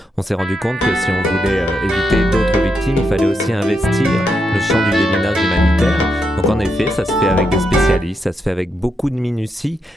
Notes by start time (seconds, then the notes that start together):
0.38 E4
0.61 D4
0.80 G1 D3 G3 B3 G4 A4, high bongo, high conga
1.03 high bongo, high conga
1.24 D3 G3 B3 D4 G4 B4, high bongo, high conga, claves
1.45 B1 G3 B3 G4 B4, high bongo, high conga
1.67 G4, muted nylon-string guitar stroke, high bongo, high conga
1.88 G3 B3 F#4 G4, high conga, claves
2.10 G1 D3 G3 B3 G4, high bongo, low bongo, high conga
2.32 E4 C5, high bongo, high conga
2.54 G3 C4 E4, high bongo, claves
2.75 G4, high bongo, high conga
2.96 G3 C4 E4, high bongo, high conga
3.18 G2 C4 E4 C5, high bongo, high conga
3.40 muted nylon-string guitar stroke, high bongo, high conga, claves
3.62 C4 E4 G4, high conga
3.83 A2 G3 C4 E4, high bongo, low bongo, high conga
4.05 D4 C#5, high bongo, high conga, claves
4.27 E3 A3 C#4 E4 A4, high bongo, high conga
4.48 high bongo, high conga
4.69 E3 A3 C#4 E4 B4, high bongo, high conga, claves
4.91 E2 A3 C#4 E4 A4 C#5, high bongo, high conga
5.13 F#4, muted nylon-string guitar stroke, high bongo, high conga
5.35 A3 C#4 E4 A4, high conga, claves
5.56 D2 E3 A3 C#4 E4, high bongo, low bongo, high conga
5.78 F#4 D5, high bongo, high conga
6.00 D3 A3 D4 F#4, high bongo, claves
6.22 A4, high bongo, high conga
6.43 D3 A3 D4 F#4, high bongo, high conga
6.65 A1 A3 D4 F#4 D5, high bongo, high conga
6.87 muted nylon-string guitar stroke, high bongo, high conga, claves
7.08 A3 D4 F#4 A4, high bongo, high conga
7.23 high bongo
7.30 G1 D3 A3 D4 F#4, high conga
7.38 low bongo
7.52 B4, low bongo, high conga, claves
7.73 G1 G2 A2 D3 G3 B3 D4 G4, low bongo, low conga, claves